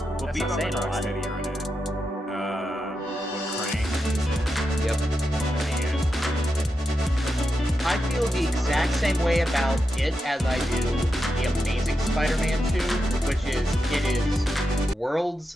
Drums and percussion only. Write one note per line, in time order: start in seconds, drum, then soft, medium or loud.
0.19 closed hi-hat medium
0.40 closed hi-hat medium
0.61 closed hi-hat medium
0.72 closed hi-hat soft
0.77 closed hi-hat medium
0.82 closed hi-hat medium
1.03 closed hi-hat medium
1.23 closed hi-hat medium
1.44 closed hi-hat medium
1.55 closed hi-hat soft
1.60 closed hi-hat medium
1.65 closed hi-hat medium
1.86 closed hi-hat medium
3.53 closed hi-hat medium
3.58 closed hi-hat medium
3.64 closed hi-hat medium
3.69 closed hi-hat medium
3.73 kick loud
3.73 closed hi-hat medium
3.73 crash loud
3.84 snare medium
3.94 snare medium
3.94 closed hi-hat medium
4.05 closed hi-hat soft
4.10 closed hi-hat medium
4.15 closed hi-hat medium
4.36 kick loud
4.36 closed hi-hat medium
4.47 snare medium
4.57 clap loud
4.57 closed hi-hat medium
4.78 closed hi-hat medium
4.89 closed hi-hat medium
4.93 closed hi-hat medium
4.98 closed hi-hat medium
5.19 closed hi-hat medium
5.40 closed hi-hat medium
5.61 snare medium
5.61 closed hi-hat medium
5.72 closed hi-hat soft
5.77 closed hi-hat medium
5.82 closed hi-hat medium
6.03 kick loud
6.03 closed hi-hat medium
6.14 snare medium
6.23 clap loud
6.23 closed hi-hat medium
6.44 closed hi-hat medium
6.55 closed hi-hat medium
6.60 closed hi-hat medium
6.65 kick medium
6.65 closed hi-hat medium
6.86 closed hi-hat medium
7.07 kick loud
7.07 closed hi-hat medium
7.18 snare medium
7.27 snare medium
7.27 closed hi-hat medium
7.38 closed hi-hat soft
7.43 closed hi-hat medium
7.48 closed hi-hat medium
7.69 kick loud
7.69 closed hi-hat medium
7.80 snare medium
7.90 clap loud
7.90 closed hi-hat medium
8.11 closed hi-hat medium
8.22 closed hi-hat medium
8.27 closed hi-hat medium
8.32 closed hi-hat medium
8.52 closed hi-hat medium
8.73 closed hi-hat medium
8.84 snare medium
8.94 snare medium
8.94 closed hi-hat medium
9.05 closed hi-hat soft
9.10 closed hi-hat medium
9.15 closed hi-hat medium
9.36 kick loud
9.36 closed hi-hat medium
9.47 snare medium
9.57 clap loud
9.57 closed hi-hat medium
9.77 kick medium
9.77 closed hi-hat medium
9.88 closed hi-hat medium
9.93 closed hi-hat medium
9.98 kick medium
9.98 closed hi-hat medium
10.19 closed hi-hat medium
10.40 kick loud
10.40 closed hi-hat medium
10.51 snare medium
10.61 snare medium
10.61 closed hi-hat medium
10.72 closed hi-hat soft
10.77 closed hi-hat medium
10.82 closed hi-hat medium
11.02 kick loud
11.02 closed hi-hat medium
11.13 snare medium
11.23 clap loud
11.23 closed hi-hat medium
11.44 closed hi-hat medium
11.55 closed hi-hat soft
11.60 closed hi-hat medium
11.65 closed hi-hat medium
11.86 closed hi-hat medium
12.07 closed hi-hat medium
12.27 snare medium
12.27 closed hi-hat medium
12.38 closed hi-hat soft
12.43 closed hi-hat medium
12.48 closed hi-hat medium
12.69 kick loud
12.69 closed hi-hat medium
12.80 snare medium
12.90 clap loud
12.90 closed hi-hat medium
13.11 closed hi-hat medium
13.22 closed hi-hat soft
13.27 closed hi-hat medium
13.32 kick medium
13.32 closed hi-hat medium
13.52 closed hi-hat medium
13.73 kick loud
13.73 closed hi-hat medium
13.84 snare medium
13.94 snare medium
13.94 closed hi-hat medium
14.05 closed hi-hat soft
14.10 closed hi-hat medium
14.15 closed hi-hat medium
14.36 kick loud
14.36 closed hi-hat medium
14.47 snare medium
14.57 clap loud
14.57 closed hi-hat medium
14.78 closed hi-hat medium
14.88 closed hi-hat soft